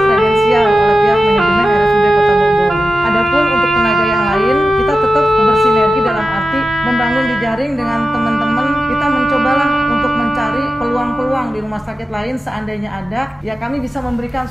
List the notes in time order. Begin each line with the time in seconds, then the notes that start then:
Already playing: G4
0.18 A4
0.65 G#4
1.13 A4
1.39 F4
1.64 G#4
2.70 F4
4.33 G4
4.91 A4
6.08 F4
6.18 E4
7.77 D4